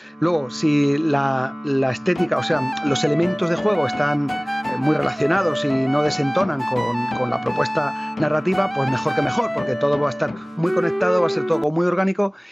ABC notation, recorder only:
X:1
M:6/8
L:1/8
Q:3/8=113
K:D
V:1 name="Recorder"
z6 | z6 | f g a g f e | d e d f2 z |
f g a g f e | d2 e f2 g | z a b a g f | a4 z2 |
f g a g f e | d4 z2 | F G A G F E |]